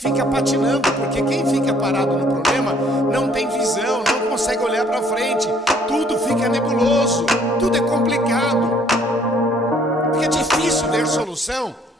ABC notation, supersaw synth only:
X:1
M:4/4
L:1/16
Q:"Swing 16ths" 1/4=149
K:Db
V:1 name="Supersaw synth"
[DAcef]3 [DAcef] [DAcef]2 [DAcef] z [DAcea] [DAcef]2 [DAcef] [DAcef]2 [DAcef]2 | [DAcef]3 [DAcef] [DAcef]2 [DAcef] z [DAcea] [DAcef]2 [DAcef] [DAcef]2 [DAcef]2 | [=Aef]3 [Aef] [Aef]2 [Aef] z [Ae=a] [Aef]2 [Aef] [Aef]2 [Aef]2 | [=Aef]3 [Aef] [Aef]2 [Aef] z [Ae=a] [Aef] [Aef]2 [Aef] [Aef] [B,Bc=df]2 |
[B,Bc=da]3 [B,Bcda] [B,Bcda]2 [B,Bcda] z [B,Bcdb] [B,Bcda]2 [B,Bcda] [B,Bcda]2 [B,Bcda]2 | [B,Bc=da]3 [B,Bcda] [B,Bcda]2 [B,Bcda] z [B,Bcdb] [B,Bcda]2 [B,Bcda] [B,Bcda]2 [B,Bcda]2 | [EBdfg]3 [EBdfg] [EBdfg]2 [EBdfg] z [EBdfg] [EBdfg]2 [EBdfg] [EBdfg]2 [EBdfg]2 |]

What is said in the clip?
fica patinando, porque quem fica parado no problema não tem visão, não consegue olhar para frente, tudo fica nebuloso, tudo é complicado. Fica difícil ver solução